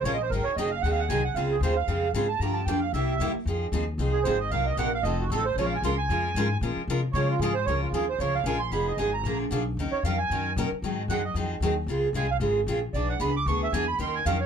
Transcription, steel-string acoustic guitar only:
0.05 F3 G#3 C#4 F4 A#4
0.32 D#3 F#3 C4 D#4 G#4
0.58 D#3 F#3 C4 D#4 G#4
0.84 D#3 F#3 C4 D#4 G#4
1.10 D#3 F#3 C4 D#4 G#4
1.36 C#3 G#3 C4 F4 G#4
1.63 C#3 G#3 C4 F4 G#4
1.88 C#3 G#3 C4 F4 G#4
2.15 C#3 G#3 C4 F4 G#4
2.41 D3 F3 A#3 D4 G4
2.68 D3 F3 A#3 D4 G4
2.94 C3 G3 A#3 E4 G4
3.20 C3 G3 A#3 E4 G4
3.47 F3 C4 D#4 G#4
3.73 F3 C4 D#4 G#4
3.99 F3 C4 D#4 G#4
4.25 F3 C4 D#4 G#4
4.51 C3 F#3 A#3 D#4 A#4
4.77 C3 F#3 A#3 D#4 A#4
5.05 F3 C4 D#4 A4
5.32 F3 C4 D#4 A4
5.58 F3 G#3 C#4 F4 A#4
5.83 F3 G#3 C#4 F4 A#4
6.10 F3 G#3 C#4 F4 A#4
6.36 F3 G#3 C#4 F4 A#4
6.62 F3 G#3 C#4 F4 A#4
6.90 F3 G#3 C#4 F4 A#4
7.15 F3 G#3 C#4 F4 A#4
7.42 F3 G#3 C#4 F4 A#4
7.68 F3 G#3 C#4 F4 A#4
7.94 F3 G#3 C#4 F4 A#4
8.20 F3 G#3 C#4 F4 A#4
8.46 F3 G#3 C#4 F4 A#4
8.72 F3 B3 D#4 G#4
8.98 F3 B3 D#4 G#4
9.25 D3 F3 A#3 D4 G#4
9.51 D3 F3 A#3 D4 G#4
9.79 D#3 F#3 C#4 D#4 A#4
10.05 D#3 F#3 C#4 D#4 A#4
10.31 D#3 F#3 C#4 D#4 A#4
10.57 D#3 F#3 C#4 D#4 A#4
10.84 D#3 F#3 C4 D#4 G#4
11.10 D#3 F#3 C4 D#4 G#4
11.36 D#3 F#3 C4 D#4 G#4
11.62 D#3 F#3 C4 D#4 G#4
11.88 C#3 G#3 C4 F4 G#4
12.14 C#3 G#3 C4 F4 G#4
12.40 C#3 G#3 C4 F4 G#4
12.68 C#3 G#3 C4 F4 G#4
12.94 E3 B3 D4 G#4
13.20 E3 B3 D4 G#4
13.47 E3 B3 D4 G#4
13.74 E3 B3 D4 G#4
13.99 D#3 F#3 C#4 D#4 A#4
14.26 D#3 F#3 C#4 D#4 A#4

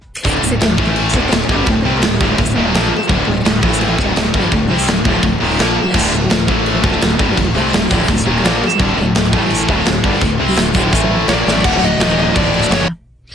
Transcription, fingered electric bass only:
0.25 D1
0.43 D1
0.60 D1
0.78 A1
1.14 D1
1.33 D1
1.48 G1
1.66 D1
1.85 C2
2.04 D1
2.20 D1
2.38 D1
2.57 D#1
2.74 A#1
2.93 muted fingered electric bass stroke
3.09 D1
3.27 D1
3.45 D1
3.63 A1
3.98 D1
4.16 D1
4.34 G1
4.52 D1
4.70 C2
4.87 D1
5.05 D1
5.23 D1
5.41 D#1
5.59 A#1
5.78 muted fingered electric bass stroke
5.94 D1
6.13 D1
6.31 D1
6.49 A1
6.83 D1
7.03 D1
7.20 G1
7.38 D1
7.56 C2
7.73 D1
7.91 D1
8.08 D1
8.26 D#1
8.44 A#1
8.61 muted fingered electric bass stroke
8.79 D1
8.98 D1
9.15 D1
9.33 A1
9.68 D1
9.87 D1
10.04 G1
10.21 D1
10.40 C2
10.58 D1
10.74 D1
10.93 A1
11.28 A#1
11.47 A1
11.64 D1
11.81 D1
11.99 D#1
12.36 D1
12.70 F#1

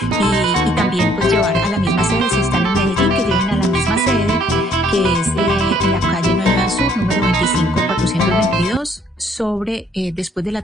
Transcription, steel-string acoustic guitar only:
0.12 B3 D#4 A4
0.56 B3 D#4 A4
0.99 B3 D#4 A4
1.22 C4 E4 G4
1.44 E4 G4
1.87 E4 G4
2.31 E4 G4
2.75 G4
2.97 G3 B3 E4 G4
3.18 B3 E4 G4
3.62 E4 G4
4.07 B3 E4 G4
4.50 B3 G4
4.92 B3 E4 G4
5.35 B3 E4 G4
5.80 B3 E4 G4
6.22 B3 E4 G4
6.44 F#3 B3 D#4 A4
6.66 B3 D#4 A4
7.10 B3 D#4 A4
7.53 D#4 A4, muted steel-string acoustic guitar stroke
7.96 B3 D#4 A4
8.18 G3 C4 E4, muted steel-string acoustic guitar stroke
8.40 C4 E4 A4

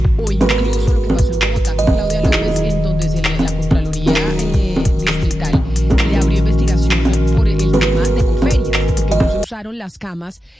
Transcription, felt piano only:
0.40 G#3 B3 F#4 A#4
0.60 G#3 B3
0.65 F#4 A#4
2.23 F#3 D#4 E4 G#4
2.46 F#3 D#4 E4
2.50 G#4
4.06 F#3 C#4 D#4 A#4
4.27 F#3 C#4
4.32 D#4 A#4
5.90 G#3 C#4 E4 A#4
6.12 G#3 C#4 E4 A#4
7.73 G#3 B3 F#4 A#4
7.94 G#3 B3
7.99 F#4 A#4

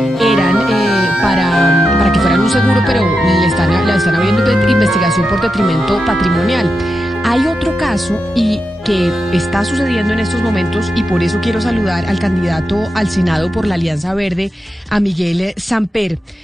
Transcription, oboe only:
0.20 C#5
0.38 D#5
0.54 F5
0.71 G#5
0.87 G5
1.20 G#5
1.51 G5
1.86 D#5
2.18 E5
2.34 F5
2.52 G5
2.69 A#5
2.85 G#5
3.01 C6
3.18 A#5
3.51 F4
3.70 G#4
3.85 G4
4.18 G#4
4.36 A#4
4.52 C5
4.87 C#5
5.23 D#5
5.41 F5
5.59 E5
5.79 G#4
5.97 E4
6.35 F4
8.83 F4

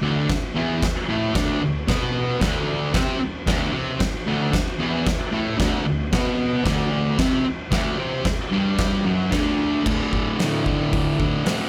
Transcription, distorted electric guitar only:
0.02 D2 D3
0.29 muted distorted electric guitar stroke
0.54 E2 E3
1.08 A2 A3
1.35 D2 D3
1.62 D2
1.87 B2 B3
2.41 D2 D3
2.94 C3 C4
3.20 muted distorted electric guitar stroke
3.47 D2 D3
3.73 C3 C4
4.01 muted distorted electric guitar stroke
4.27 D2 D3
4.53 muted distorted electric guitar stroke
4.79 E2 E3
5.32 A2 A3
5.58 D2 D3
5.86 D2
6.12 B2 B3
6.65 D2 D3
7.19 C3 C4
7.45 muted distorted electric guitar stroke
7.71 D2 D3
7.98 C3 C4
8.26 muted distorted electric guitar stroke
8.52 G2 G3
9.05 F#2 F#3
9.32 D2 D3
9.84 D2 A2
9.89 D3
10.38 D2 A2
10.43 D3
10.64 D3
10.70 A2
11.19 D3
11.24 A2
11.44 D2 A2
11.49 D3

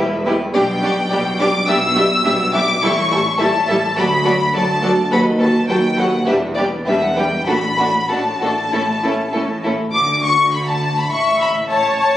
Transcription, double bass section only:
Already playing: E1
0.55 B1
1.12 B1
1.68 B1
2.25 B1
2.82 A1
3.40 A1
3.97 D2
4.54 D2
5.11 D#2
5.69 D#2
6.27 E1
6.87 E1
7.48 A1
8.11 A1
8.73 A1
9.34 A1
9.95 D2
11.12 A1

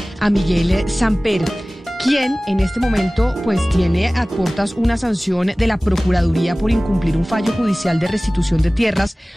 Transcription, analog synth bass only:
0.36 E1
0.72 F1
2.60 G1
2.83 G1
2.99 G#1
3.19 G#1
3.58 D2
3.72 D#2
5.60 C#2
5.82 C#2
5.99 C2
6.19 E2
6.57 E1
6.72 F1
8.23 G1
8.60 A1
8.99 B1

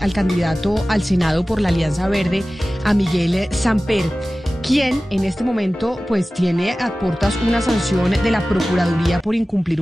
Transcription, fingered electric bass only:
Already playing: A#1
0.31 A1
0.77 C2
1.23 A#1
1.49 A1
1.69 A#1
2.15 D#2
2.62 C2
3.07 D2
3.32 C#2
3.53 C2
3.99 D2
4.46 D#2
4.92 G1
5.17 F#1
7.23 A#1
7.68 C2
8.15 D2
8.60 F2
9.06 A#1

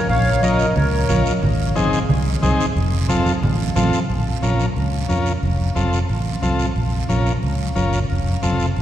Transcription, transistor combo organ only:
0.43 C#4 F4 A#4
1.09 C#4 F4 A#4
1.75 C4 D#4 G#4
2.42 C4 D#4 G#4
3.09 C4 F4 A4
3.76 C4 F4 A4
4.42 C#4 F4 A#4
5.09 C#4 F4 A#4
5.75 C4 F4 A4
6.42 C4 F4 A4
7.09 C#4 F4 A#4
7.75 C#4 F4 A#4
8.43 C4 F4 A4

